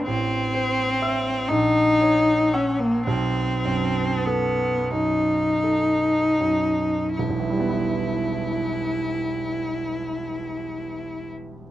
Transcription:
0, 0, Header, 1, 3, 480
1, 0, Start_track
1, 0, Key_signature, 1, "minor"
1, 0, Tempo, 943396
1, 26, Time_signature, 6, 3, 24, 8
1, 507, Tempo, 996678
1, 987, Tempo, 1067616
1, 1467, Tempo, 1200000
1, 1947, Tempo, 1360544
1, 2427, Tempo, 1574803
1, 2907, Tempo, 1526718
1, 4325, End_track
2, 0, Start_track
2, 0, Title_t, "Cello"
2, 0, Program_c, 0, 42
2, 25, Note_on_c, 0, 60, 86
2, 744, Note_on_c, 0, 63, 92
2, 751, Note_off_c, 0, 60, 0
2, 1231, Note_on_c, 0, 61, 70
2, 1238, Note_off_c, 0, 63, 0
2, 1347, Note_on_c, 0, 58, 78
2, 1354, Note_off_c, 0, 61, 0
2, 1466, Note_off_c, 0, 58, 0
2, 1469, Note_on_c, 0, 60, 77
2, 1948, Note_on_c, 0, 59, 72
2, 1953, Note_off_c, 0, 60, 0
2, 2176, Note_on_c, 0, 63, 68
2, 2181, Note_off_c, 0, 59, 0
2, 2896, Note_off_c, 0, 63, 0
2, 2898, Note_on_c, 0, 64, 46
2, 4192, Note_off_c, 0, 64, 0
2, 4325, End_track
3, 0, Start_track
3, 0, Title_t, "Grand piano"
3, 0, Program_c, 1, 0
3, 0, Control_c, 1, 64, 127
3, 34, Control_c, 1, 64, 0
3, 38, Note_on_c, 1, 33, 53
3, 105, Control_c, 1, 64, 127
3, 276, Note_on_c, 1, 72, 52
3, 520, Note_on_c, 1, 76, 50
3, 522, Note_on_c, 1, 88, 59
3, 653, Note_off_c, 1, 72, 0
3, 730, Note_off_c, 1, 33, 0
3, 730, Note_off_c, 1, 76, 0
3, 732, Note_off_c, 1, 88, 0
3, 752, Control_c, 1, 64, 0
3, 752, Note_on_c, 1, 34, 55
3, 832, Control_c, 1, 64, 127
3, 997, Note_on_c, 1, 73, 42
3, 1233, Note_on_c, 1, 88, 54
3, 1234, Note_on_c, 1, 78, 44
3, 1373, Note_off_c, 1, 73, 0
3, 1454, Note_off_c, 1, 34, 0
3, 1455, Note_off_c, 1, 88, 0
3, 1456, Note_off_c, 1, 78, 0
3, 1473, Note_on_c, 1, 35, 59
3, 1476, Control_c, 1, 64, 0
3, 1557, Control_c, 1, 64, 127
3, 1703, Note_on_c, 1, 42, 44
3, 1949, Note_on_c, 1, 69, 43
3, 2086, Note_off_c, 1, 42, 0
3, 2179, Note_on_c, 1, 42, 35
3, 2325, Note_off_c, 1, 69, 0
3, 2431, Note_on_c, 1, 69, 36
3, 2568, Note_off_c, 1, 42, 0
3, 2665, Note_on_c, 1, 42, 37
3, 2815, Note_off_c, 1, 69, 0
3, 2897, Note_off_c, 1, 35, 0
3, 2906, Note_off_c, 1, 42, 0
3, 2906, Note_on_c, 1, 28, 46
3, 2916, Control_c, 1, 64, 0
3, 2938, Note_on_c, 1, 35, 35
3, 2969, Note_on_c, 1, 52, 35
3, 2990, Control_c, 1, 64, 127
3, 3002, Note_on_c, 1, 55, 38
3, 3033, Note_on_c, 1, 59, 39
3, 3064, Note_on_c, 1, 64, 39
3, 4200, Note_off_c, 1, 28, 0
3, 4233, Note_off_c, 1, 35, 0
3, 4264, Note_off_c, 1, 52, 0
3, 4296, Note_off_c, 1, 55, 0
3, 4325, Note_off_c, 1, 59, 0
3, 4325, Note_off_c, 1, 64, 0
3, 4325, End_track
0, 0, End_of_file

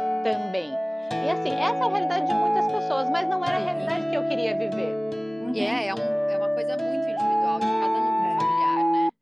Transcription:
0, 0, Header, 1, 3, 480
1, 0, Start_track
1, 0, Tempo, 797872
1, 653, Time_signature, 3, 2, 24, 8
1, 2098, Tempo, 826446
1, 4018, Tempo, 795756
1, 5408, End_track
2, 0, Start_track
2, 0, Title_t, "Flute"
2, 0, Program_c, 0, 73
2, 0, Note_on_c, 0, 78, 68
2, 270, Note_off_c, 0, 78, 0
2, 427, Note_on_c, 0, 76, 64
2, 664, Note_on_c, 0, 78, 71
2, 673, Note_off_c, 0, 76, 0
2, 1377, Note_on_c, 0, 80, 74
2, 1386, Note_off_c, 0, 78, 0
2, 1613, Note_on_c, 0, 78, 68
2, 1622, Note_off_c, 0, 80, 0
2, 2098, Note_off_c, 0, 78, 0
2, 2102, Note_on_c, 0, 76, 69
2, 3031, Note_off_c, 0, 76, 0
2, 3543, Note_on_c, 0, 74, 70
2, 4014, Note_on_c, 0, 76, 71
2, 4022, Note_off_c, 0, 74, 0
2, 4245, Note_on_c, 0, 80, 78
2, 4254, Note_off_c, 0, 76, 0
2, 4494, Note_off_c, 0, 80, 0
2, 4498, Note_on_c, 0, 81, 75
2, 4980, Note_on_c, 0, 83, 86
2, 4989, Note_off_c, 0, 81, 0
2, 5208, Note_on_c, 0, 80, 76
2, 5217, Note_off_c, 0, 83, 0
2, 5408, Note_off_c, 0, 80, 0
2, 5408, End_track
3, 0, Start_track
3, 0, Title_t, "Steel-string acoustic guitar"
3, 0, Program_c, 1, 25
3, 0, Note_on_c, 1, 54, 57
3, 0, Note_on_c, 1, 57, 41
3, 0, Note_on_c, 1, 62, 45
3, 0, Note_on_c, 1, 69, 41
3, 175, Note_off_c, 1, 62, 0
3, 195, Note_on_c, 1, 62, 45
3, 652, Note_off_c, 1, 54, 0
3, 665, Note_on_c, 1, 52, 62
3, 666, Note_off_c, 1, 69, 0
3, 668, Note_on_c, 1, 69, 47
3, 709, Note_off_c, 1, 62, 0
3, 901, Note_on_c, 1, 61, 51
3, 1381, Note_off_c, 1, 57, 0
3, 1384, Note_on_c, 1, 57, 44
3, 1612, Note_off_c, 1, 61, 0
3, 1619, Note_on_c, 1, 61, 48
3, 2085, Note_on_c, 1, 50, 61
3, 2089, Note_off_c, 1, 69, 0
3, 2092, Note_on_c, 1, 66, 50
3, 2109, Note_off_c, 1, 52, 0
3, 2148, Note_off_c, 1, 61, 0
3, 2335, Note_on_c, 1, 64, 47
3, 2811, Note_off_c, 1, 57, 0
3, 2814, Note_on_c, 1, 57, 37
3, 3042, Note_off_c, 1, 64, 0
3, 3044, Note_on_c, 1, 64, 37
3, 3534, Note_off_c, 1, 50, 0
3, 3537, Note_on_c, 1, 50, 56
3, 4013, Note_off_c, 1, 64, 0
3, 4015, Note_on_c, 1, 64, 42
3, 4033, Note_off_c, 1, 66, 0
3, 4259, Note_off_c, 1, 57, 0
3, 4261, Note_on_c, 1, 57, 42
3, 4505, Note_off_c, 1, 57, 0
3, 4512, Note_off_c, 1, 64, 0
3, 4512, Note_on_c, 1, 57, 46
3, 4515, Note_on_c, 1, 64, 46
3, 4518, Note_on_c, 1, 66, 54
3, 4985, Note_off_c, 1, 50, 0
3, 4988, Note_on_c, 1, 52, 59
3, 5038, Note_off_c, 1, 57, 0
3, 5042, Note_off_c, 1, 66, 0
3, 5408, Note_off_c, 1, 52, 0
3, 5408, Note_off_c, 1, 64, 0
3, 5408, End_track
0, 0, End_of_file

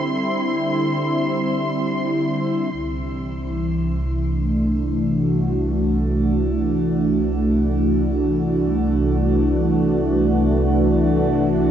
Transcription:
0, 0, Header, 1, 3, 480
1, 0, Start_track
1, 0, Tempo, 500000
1, 11234, End_track
2, 0, Start_track
2, 0, Title_t, "Violin section"
2, 0, Program_c, 0, 48
2, 0, Note_on_c, 0, 84, 73
2, 2636, Note_off_c, 0, 84, 0
2, 11234, End_track
3, 0, Start_track
3, 0, Title_t, "Analog synth pad"
3, 0, Program_c, 1, 89
3, 0, Note_on_c, 1, 50, 71
3, 0, Note_on_c, 1, 55, 64
3, 0, Note_on_c, 1, 60, 73
3, 0, Note_on_c, 1, 64, 82
3, 2616, Note_on_c, 1, 36, 75
3, 2619, Note_off_c, 1, 50, 0
3, 2628, Note_off_c, 1, 55, 0
3, 2986, Note_on_c, 1, 52, 65
3, 3785, Note_off_c, 1, 60, 0
3, 4089, Note_on_c, 1, 62, 63
3, 4095, Note_on_c, 1, 57, 66
3, 4656, Note_off_c, 1, 64, 0
3, 4894, Note_on_c, 1, 66, 67
3, 11234, Note_off_c, 1, 36, 0
3, 11234, Note_off_c, 1, 52, 0
3, 11234, Note_off_c, 1, 57, 0
3, 11234, Note_off_c, 1, 62, 0
3, 11234, Note_off_c, 1, 66, 0
3, 11234, End_track
0, 0, End_of_file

